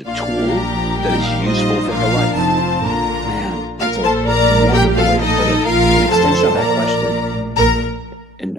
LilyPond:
<<
  \new Staff \with { instrumentName = "Violin section" } { \time 2/4 \key bes \major \tempo 4 = 128 f''4 bes''4 | g''8 f''8 ees''4 | f''4 a''4 | bes''4. r8 |
f''8 a''8 bes''4 | g''8 f''8 ees''4 | f''4 a''4 | bes''4. r8 |
bes''8 r4. | }
  \new Staff \with { instrumentName = "Violin section" } { \time 2/4 \key bes \major << { d''4 bes'4 | bes'4 c''4 | bes'4 c''4 | bes'4. r8 |
bes'8 c''8 d''4 | bes'8 a'8 a'4 | bes'4 c''4 | d''4. r8 |
bes'8 r4. | } \\ { f'8 g'4.~ | g'4 f'4 | f'8 d'8 ees'8 f'8 | f'4. r8 |
r2 | r2 | r2 | r2 |
r2 | } >> }
  \new Staff \with { instrumentName = "Viola section" } { \time 2/4 \key bes \major << { d'2 | ees'4 ees'4 | d'4 c'4 | d'4. r8 |
f'8 a'8 bes'4 | g'8 f'8 ees'4 | f'4 a'4 | bes'4. r8 |
bes'8 r4. | } \\ { bes4 g8 f8 | g4 g4 | f4 f4 | d4. r8 |
r2 | r2 | r2 | r2 |
r2 | } >> }
  \new Staff \with { instrumentName = "Cello section" } { \clef bass \time 2/4 \key bes \major bes,2~ | bes,2 | bes,4 f,4 | bes,4. r8 |
bes,2~ | bes,2 | bes,4 f,4 | bes,4 bes,8 a,8 |
bes,8 r4. | }
  \new Staff \with { instrumentName = "Double bass section" } { \clef bass \time 2/4 \key bes \major bes,,2~ | bes,,2 | bes,,4 f,,4 | bes,,4. r8 |
bes,,2~ | bes,,2 | bes,,4 f,,4 | bes,,4. r8 |
bes,,8 r4. | }
>>